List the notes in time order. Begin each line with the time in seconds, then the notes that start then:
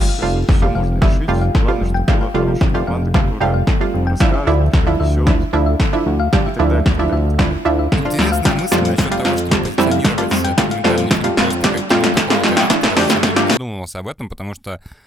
Already playing: G3 A3 F4
0.09 F5
0.22 F1 G3 A3 F4 A4
0.49 F1, kick, snare
0.62 G3 A3 F4 G5
0.75 F1 F5
1.02 G3 A3 C4 E4, kick, snare
1.28 F1 G3 A3 F4 G5
1.41 F5
1.55 A4, kick, snare
1.68 G3 A3 C4 F4
1.81 F1 G3
1.94 G5
2.08 G3 A3 F4 G5, kick, snare
2.21 F5
2.34 F1 G3 A3 F4 A4
2.61 F1, kick, snare
2.74 G3 A3 F4 G5
2.87 F1 F5
3.14 G3 A3 C4 F4, kick, snare
3.40 F1 G3 A3 F4 G5
3.54 F5
3.67 A4, kick, snare
3.80 G3 A3 C4 F4
3.94 F1 G3
4.07 G5
4.20 F3 D4 E4 F5, kick, snare
4.34 E5
4.47 D2 F3 D4 E4 A4
4.74 D2, kick, snare
4.87 F3 D4 E4 F5
5.00 D2 E5
5.26 F3 D4 E4, kick, snare
5.53 D2 F3 D4 E4 F5
5.66 E5
5.80 A4, kick, snare
5.93 F3 D4 E4
6.06 D2 F3
6.20 F5
6.33 F3 D4 G4 F5, kick, snare
6.46 E5
6.59 D2 F3 D4 E4 A4
6.86 D2, kick, snare
6.99 F3 D4 E4 F5
7.12 D2 E5
7.39 F3 D4 E4, kick, snare
7.65 D2 F3 D4 E4 F5
7.79 E5
7.92 A4, kick, snare
8.05 F3 D4 F4
8.19 D2 F3, snare
8.32 F5
8.45 G3 A3 F4 G5, kick, snare, closed hi-hat, riser
8.58 F5, closed hi-hat
8.71 F2 G3 A3 F4 A4, snare
8.85 closed hi-hat
8.98 F2, kick, snare, closed hi-hat
9.11 G3 A3 F4 G5, closed hi-hat
9.25 F2 F5, snare
9.38 closed hi-hat
9.51 G3 A3 C4 F4, kick, snare, closed hi-hat
9.65 closed hi-hat
9.78 F2 G3 A3 E4 G5, snare
9.91 F5, closed hi-hat
10.05 A4, kick, snare, closed hi-hat
10.18 G3 A3 C4 F4, closed hi-hat
10.31 F2 G3, snare
10.44 G5, closed hi-hat
10.58 G3 A3 F4 G5, kick, snare, closed hi-hat
10.71 F5, closed hi-hat
10.84 F2 G3 A3 F4 A4, snare
10.98 closed hi-hat
11.11 F2, kick, snare, closed hi-hat
11.24 G3 A3 F4 G5, closed hi-hat
11.37 F2 F5, snare
11.50 closed hi-hat
11.64 G3 A3 C4 D4, kick, snare, closed hi-hat
11.77 closed hi-hat
11.90 F2 G3 A3 F4 G5, snare
12.04 F5, snare, closed hi-hat
12.17 A4, kick, snare, closed hi-hat
12.30 G3 A3 C4 F4, snare, closed hi-hat
12.43 F2 G3, snare
12.57 G5, snare, closed hi-hat
12.70 F3 D4 E4 F5, kick, snare, closed hi-hat
12.83 E5, snare, closed hi-hat
12.96 D2 F3 D4 G4 A4, snare, open hi-hat
13.10 snare, closed hi-hat
13.23 D2, kick, snare, closed hi-hat
13.36 F3 D4 G4 F5, snare, closed hi-hat
13.50 D2 E5, snare, open hi-hat